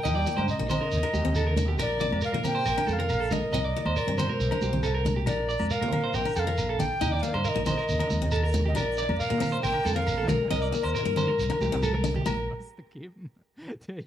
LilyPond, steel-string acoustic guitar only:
\new Staff \with { instrumentName = "Steel-string acoustic guitar" } { \time 4/4 \key bes \major \tempo 4 = 138 ees'8 bes8 r16 bes16 c'8 r16 d'8 c'8 r16 d'8 | d'8 bes8 r16 bes16 c'8 r16 d'8 c'8 r16 d'8 | c'8 bes8 r16 c'16 c'8 r16 d'8 c'8 r16 d'8 | d'8 r8. bes16 c'8 r16 d'8 c'8 r16 d'8 |
ees'8 bes8 r16 bes16 c'8 r8. c'8 r16 d'8 | d'8 r8. bes16 c'8 r8. c'8 r16 d'8 | c'8 bes8 r16 bes16 c'8 r16 d'8 c'8 r16 d'8 | bes8 r2. r8 | }